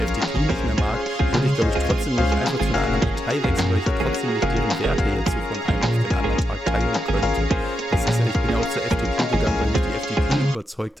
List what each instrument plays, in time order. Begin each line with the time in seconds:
Already playing: sub bass A#1, grand piano C#4 F4 G#4 A#4 F5, supersaw synth G#4 C#5 F5 A#5
0.07 muted clean electric guitar stroke, closed hi-hat
0.22 snare, clap, closed hi-hat
0.35 sub bass G#1, muted clean electric guitar stroke
0.49 sub bass B1, clean electric guitar F3 A#3 C#4 G#4, grand piano C#4 F4 G#4 A#4 C5, kick, open hi-hat
0.63 sub bass C2, muted clean electric guitar stroke
0.77 sub bass C#2, clean electric guitar G#3 C4 F4 G#4, grand piano C#4 F4 G#4 C5 F5, supersaw synth F5 C6, kick, closed hi-hat
0.91 muted clean electric guitar stroke
1.05 muted clean electric guitar stroke, closed hi-hat
1.19 sub bass C#2, clean electric guitar G#3 C4 F4 G#4, grand piano C#4 F4 G#4 C5 F5, kick
1.33 sub bass C#3, clean electric guitar G#3 C4 F4 G#4, snare, clap, closed hi-hat
1.47 muted clean electric guitar stroke
1.61 grand piano C#4 F4 G#4 C5 D#5, muted clean electric guitar stroke, kick, closed hi-hat
1.75 sub bass C#2, clean electric guitar G#3 C4 F4 G#4
1.89 clean electric guitar G#3 C4 F4 G#4, kick, closed hi-hat
2.04 muted clean electric guitar stroke
2.17 sub bass C#2, grand piano C#4 F4 G#4 C5 F5, muted clean electric guitar stroke, closed hi-hat
2.32 clean electric guitar G#3 C4 F4 G#4, closed hi-hat
2.46 muted clean electric guitar stroke, snare, clap, closed hi-hat
2.59 sub bass G#1, clean electric guitar G#3 C4 F4 G#4
2.74 sub bass F#1, grand piano C#4 F#4 G#4 A#4 F5, supersaw synth F#4 F5 A#5, muted clean electric guitar stroke, open hi-hat
2.87 sub bass F1, muted clean electric guitar stroke
3.02 sub bass F#1, clean electric guitar F3 A#3 C#4 G#4, kick, closed hi-hat
3.16 muted clean electric guitar stroke
3.30 muted clean electric guitar stroke, closed hi-hat
3.44 sub bass F2, clean electric guitar F3 A#3 C#4 G#4, grand piano C#4 F#4 G#4 A#4 F5, kick
3.58 sub bass F#2, clean electric guitar F3 A#3 C#4 G#4, snare, clap, closed hi-hat
3.72 muted clean electric guitar stroke
3.86 grand piano C#4 F#4 G#4 A#4 C#5, muted clean electric guitar stroke, kick, closed hi-hat
4.00 sub bass G#1, clean electric guitar F3 A#3 C#4 G#4
4.14 closed hi-hat
4.28 muted clean electric guitar stroke
4.42 sub bass F#1, clean electric guitar F3 A#3 C#4 G#4, grand piano C#4 F#4 G#4 A#4 F5, closed hi-hat
4.56 muted clean electric guitar stroke, closed hi-hat
4.70 muted clean electric guitar stroke, snare, clap, closed hi-hat
4.84 sub bass F1, clean electric guitar F3 A#3 C#4 G#4
4.98 sub bass G#1, grand piano C#4 F#4 G#4 A#4 F5, muted clean electric guitar stroke, kick, closed hi-hat
5.12 sub bass A1, muted clean electric guitar stroke
5.26 sub bass A#1, clean electric guitar F3 A#3 C#4 G#4, grand piano C#4 F4 G#4 A#4 F5, supersaw synth C#5, kick, closed hi-hat
5.40 muted clean electric guitar stroke
5.54 muted clean electric guitar stroke, closed hi-hat
5.68 sub bass A#1, clean electric guitar F3 A#3 C#4 G#4, grand piano C#4 F4 G#4 A#4 F5, kick
5.82 sub bass A#2, clean electric guitar F3 A#3 C#4 G#4, snare, clap, closed hi-hat
5.96 muted clean electric guitar stroke
6.10 grand piano C#4 F4 G#4 A#4 G#5, muted clean electric guitar stroke, kick, closed hi-hat
6.24 sub bass A#1, clean electric guitar F3 A#3 C#4 G#4
6.38 kick, closed hi-hat
6.52 muted clean electric guitar stroke
6.66 sub bass A#1, clean electric guitar F3 A#3 C#4 G#4, grand piano C#4 F4 G#4 A#4 F5, closed hi-hat
6.80 muted clean electric guitar stroke, closed hi-hat
6.94 muted clean electric guitar stroke, snare, clap, closed hi-hat
7.08 sub bass G#1, clean electric guitar F3 A#3 C#4 G#4
7.22 sub bass G#1, grand piano C#4 F4 G#4 A#4 F5, open hi-hat
7.36 sub bass A1, muted clean electric guitar stroke
7.50 sub bass A#1, clean electric guitar F3 A#3 C#4 G#4, grand piano C#4 F4 G#4 A#4 C5, kick, closed hi-hat
7.64 muted clean electric guitar stroke
7.79 muted clean electric guitar stroke, closed hi-hat
7.92 sub bass A#1, clean electric guitar F3 A#3 C#4 G#4, grand piano C#4 F4 G#4 A#4 F5, kick
8.07 sub bass A#2, clean electric guitar F3 A#3 C#4 G#4, snare, clap, closed hi-hat
8.21 muted clean electric guitar stroke
8.34 grand piano C#4 F4 G#4 A#4 F5 G#5, muted clean electric guitar stroke, kick, closed hi-hat
8.49 sub bass A#1, clean electric guitar F3 A#3 C#4 G#4
8.63 grand piano F5, closed hi-hat
8.77 muted clean electric guitar stroke
8.90 sub bass A#1, clean electric guitar F3 A#3 C#4 G#4, grand piano C#4 F4 G#4 A#4 F5, kick, closed hi-hat
9.05 muted clean electric guitar stroke, closed hi-hat
9.19 grand piano D#5, muted clean electric guitar stroke, snare, clap, closed hi-hat
9.33 sub bass G#1, clean electric guitar F3 A#3 C#4 G#4
9.47 sub bass B1, grand piano C#4 F4 G#4 A#4 G#5, muted clean electric guitar stroke, kick, open hi-hat
9.61 sub bass C2, muted clean electric guitar stroke
9.74 sub bass C#2, clean electric guitar G#3 C4 F4 G#4, grand piano C#4 F4 G#4 C5 F5, supersaw synth G#4 C6, kick, closed hi-hat
9.89 muted clean electric guitar stroke
10.03 muted clean electric guitar stroke, closed hi-hat
10.17 sub bass C#2, clean electric guitar G#3 C4 F4 G#4, grand piano C#4 F4 G#4 C5 F5, kick
10.31 sub bass C#3, clean electric guitar G#3 C4 F4 G#4, snare, clap, closed hi-hat
10.45 muted clean electric guitar stroke